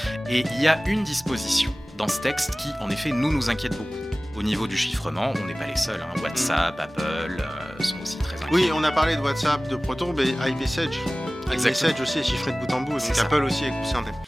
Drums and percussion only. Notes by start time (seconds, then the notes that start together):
0.04 kick, snare
0.24 snare
0.45 snare, hi-hat pedal
0.65 snare
0.75 snare
0.85 kick, snare
0.96 snare
1.06 snare
1.26 snare, hi-hat pedal
1.46 snare
1.67 kick, snare
1.87 snare
1.98 snare
2.08 snare, hi-hat pedal
2.28 snare
2.39 snare
2.49 kick, snare
2.59 snare
2.69 snare
2.80 snare
2.90 snare, hi-hat pedal
3.10 snare
3.30 kick, snare
3.51 snare
3.71 snare, hi-hat pedal
3.92 snare
4.02 snare
4.12 kick, snare
4.23 snare
4.32 snare
4.53 snare, hi-hat pedal
4.73 snare
4.94 kick, snare
5.14 snare
5.35 snare, hi-hat pedal
5.55 snare
5.65 snare
5.75 kick, snare
5.86 snare
5.96 snare
6.16 snare, hi-hat pedal
6.37 snare
6.57 kick, snare
6.78 snare
6.88 snare
6.98 snare, hi-hat pedal
7.19 snare
7.29 snare
7.39 kick, snare
7.49 snare
7.60 snare
7.80 snare, hi-hat pedal
8.00 snare
8.20 kick, snare
8.41 snare
8.61 snare, hi-hat pedal
8.82 snare
8.92 snare
9.02 kick, snare
9.13 snare
9.23 snare
9.43 snare, hi-hat pedal
9.64 snare
9.84 kick, snare
10.04 snare
10.14 snare
10.24 snare, hi-hat pedal
10.45 snare
10.55 snare
10.65 kick, snare
10.76 snare
10.86 snare
11.06 snare, hi-hat pedal
11.27 snare
11.47 kick, snare
11.67 snare
11.87 snare, hi-hat pedal
12.08 snare
12.18 snare
12.28 kick, snare
12.39 snare
12.49 snare
12.69 snare, hi-hat pedal
12.89 snare
13.10 kick, snare
13.30 snare
13.50 snare, hi-hat pedal
13.71 snare
13.81 snare
13.91 kick, snare
14.01 snare
14.12 snare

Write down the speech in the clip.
Et il y a une disposition dans ce texte qui, en effet, nous nous inquiète beaucoup. Au niveau du chiffrement, on n'est pas les seuls. hein. WhatsApp, Apple euh, sont aussi très inquiets. Oui, on a parlé de WhatsApp, de Proton, mais iMessage. IMessage aussi est chiffré de bout en bout, donc ça. Apple aussi est concerné.